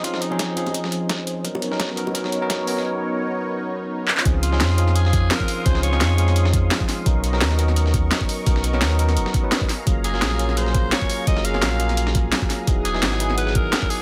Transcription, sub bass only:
X:1
M:4/4
L:1/8
Q:"Swing 16ths" 1/4=171
K:Db
V:1 name="Sub bass" clef=bass
z8 | z8 | z8 | D,,2 F,,4 z2 |
D,,2 F,,4 z2 | _C,,2 E,,4 z2 | _C,,2 E,,2 G,,, z3 | G,,,2 B,,,4 z2 |
G,,,2 B,,,4 z2 | =E,,,2 ^G,,,4 z2 |]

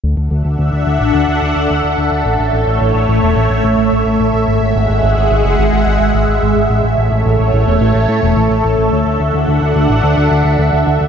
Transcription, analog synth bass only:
X:1
M:4/4
L:1/16
Q:1/4=108
K:Dlyd
V:1 name="Analog synth bass" clef=bass
D,, D,, D,, D,, D,, D,, D,, A,,, D,, D,, D,, D,, D,, D,, D,, D,, | A,,, A,,, A,,, A,,, A,,, A,,, A,,, E,,, A,,, A,,, A,,, A,,, A,,, A,,, A,,, A,,, | G,,, G,,, G,,, G,,, G,,, G,,, G,,, F,,, G,,, G,,, G,,, G,,, G,,, G,,, G,,, G,,, | A,,, A,,, A,,, A,,, A,,, A,,, A,,, E,,, A,,, A,,, A,, E,,, A,,, A,,, A,,, A,,, |
D,, D,, D,, D,, D,, D,, D,, A,,, D,, D,, D,, D,, D,, D,, D,, D,, |]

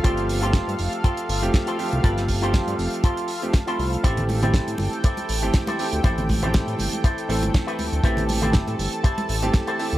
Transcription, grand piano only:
X:1
M:4/4
L:1/16
Q:"Swing 16ths" 1/4=120
K:Am
V:1 name="Grand piano"
[F,A,CG]3 [F,A,CG]8 [F,A,CG]3 [F,A,CG]2 | [F,A,CG]3 [F,A,CG]6- [F,A,CG] z [F,A,CG] z [F,A,Cb]3 | [E,A,CG]3 [E,A,CG]8 [E,A,CG]3 [E,A,CG]2 | [E,A,CG]3 [E,A,CG]6- [E,A,CG] [E,A,CA]6 |
[E,A,CG]3 [E,A,CG]8 [E,A,CG]3 [E,A,CG]2 |]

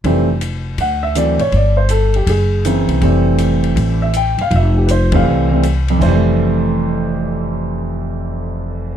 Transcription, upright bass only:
X:1
M:4/4
L:1/8
Q:"Swing" 1/4=160
K:F
V:1 name="Upright bass" clef=bass
F,,,4 D,,3 _A,,, | G,,,4 _G,,,3 C,, | F,,,4 A,,,3 G,,, | F,,,4 C,,4 |
F,,,8- | F,,,8 |]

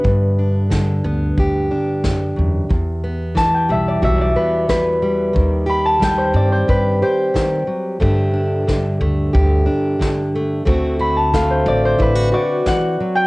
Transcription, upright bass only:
X:1
M:4/4
L:1/8
Q:1/4=90
K:G
V:1 name="Upright bass" clef=bass
G,,3 D,, D,, z F,, E,, | E,,3 B,,, B,,, z3 | _E,,3 G,, G,, z3 | G,,3 D,, D,, z3 |
D,,3 A,,, A,,, z3 |]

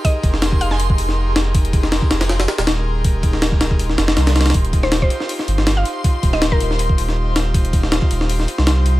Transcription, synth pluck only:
X:1
M:4/4
L:1/16
Q:"Swing 16ths" 1/4=160
K:Fm
V:1 name="Synth pluck"
e2 z4 f a3 z6 | z16 | z16 | z3 c2 c6 z2 f2 z |
z3 e2 B4 z6 z | z16 |]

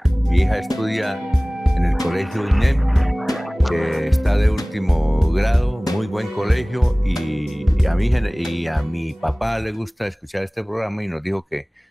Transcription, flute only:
X:1
M:4/4
L:1/16
Q:"Swing 16ths" 1/4=93
K:Ador
V:1 name="Flute"
z g f2 e2 g8- g2 | z g f2 e2 c6- c z3 | z16 | z16 |]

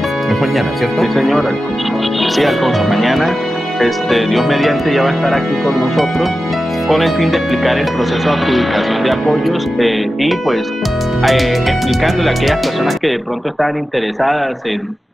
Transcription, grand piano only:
X:1
M:4/4
L:1/16
Q:"Swing 16ths" 1/4=111
K:E
V:1 name="Grand piano"
c2 B8 z6 | z2 c2 d4 B6 c2 | d2 e8- e2 f2 f2 | e4 d2 c4 B4 c2- |
c12 B4 | d3 e3 f6 e4 |]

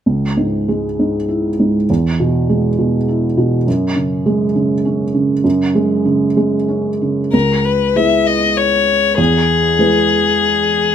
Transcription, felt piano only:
X:1
M:3/4
L:1/8
Q:1/4=99
K:C#m
V:1 name="Felt piano" clef=bass
C,, G,, G, G,, E G,, | E,, B,, G, B,, E B,, | F,, C, G, C, C C, | F,, G, C, G, C C, |
C,,2 [G,EB]4 | E,,2 [G,EB]4 |]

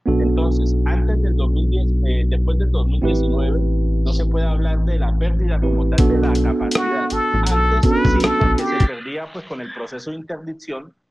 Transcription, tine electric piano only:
X:1
M:4/4
L:1/16
Q:"Swing 16ths" 1/4=81
K:Bphr
V:1 name="Tine electric piano"
[B,DFA]16 | [CEGB]12- [CEGB]2 [CEGB]2 | [B,DFA]6- [B,DFA] z3 [B,^CDFA]6 |]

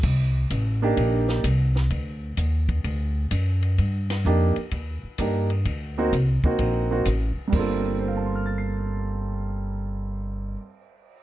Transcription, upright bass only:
X:1
M:4/4
L:1/8
Q:"Swing" 1/4=128
K:Gm
V:1 name="Upright bass" clef=bass
C,,2 A,,,2 B,,,2 C,,2 | D,,2 E,,2 D,,2 ^F,,2 | G,,2 F,, z E,, z G,,2 | D,,2 C,, z B,,,2 A,,, z |
G,,,8- | G,,,8 |]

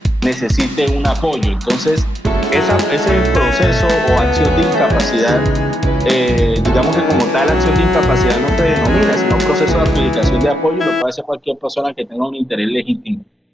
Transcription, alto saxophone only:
X:1
M:4/4
L:1/16
Q:"Swing 16ths" 1/4=109
K:Bmix
V:1 name="Alto saxophone" clef=bass
z16 | z2 F,2 G,2 A,2 C2 A,4 B,2- | B,2 A, G,6 z6 z | z2 D,2 E,2 F,6 A,4 |
G,2 F,4 E,6 z2 E2 |]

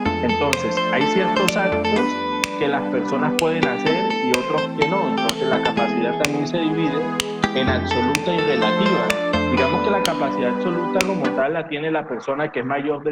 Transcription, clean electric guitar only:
X:1
M:4/4
L:1/16
Q:1/4=126
K:Ddor
V:1 name="Clean electric guitar"
A2 A2 c2 c2 A3 c d3 A | B6 z8 G2 | A2 A2 c2 c2 A3 G A3 A | ^G6 z8 =G2- |
G2 A4 A2 c2 c2 d2 c2 | B12 z4 |]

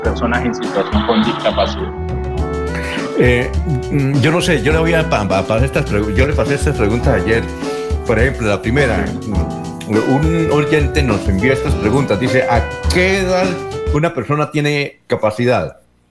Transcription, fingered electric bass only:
X:1
M:4/4
L:1/16
Q:"Swing 16ths" 1/4=103
K:Dmix
V:1 name="Fingered electric bass" clef=bass
D,,3 z4 z D,2 D,,3 E,, ^C,,2 | D,,4 z3 C,, D,,2 B,,, z3 B,,,2 | C,,4 z3 B,,, C,,2 A,,, z3 ^C,,2 | D,,4 z3 C,,3 z D,, D,,2 z2 |
G,,,4 z3 F,,, G,,,2 E,,, z G,,, z A,,, B,,, | E,,,2 z G,,,4- G,,, E,,,2 B,,, z G,,,2 z F,,, |]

